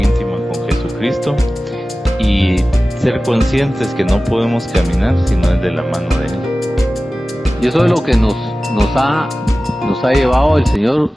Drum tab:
SH |x-----x-x-x---x-x-x---x-x-x---x-|x-x---x-x-x--x--x-x---xxxxx---x-|x-----x-x-x---x-x-x---x-x-xxxxx-|x-x---x-x-x---x-x-x-----x-x---x-|
SD |--------r---------------r-r-----|--------r---------------r-------|--------r---------------r-r-----|--------r---------------r-------|
BD |o-------o-------o-------o-------|o-------o-------o-------o-------|o-------o-------o-------o-------|o-------o-------o-------o-------|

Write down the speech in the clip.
íntima con Jesucristo y ser conscientes que no podemos caminar si no es de la mano de Él. Y eso es lo que nos, nos, ha, nos ha llevado el Señor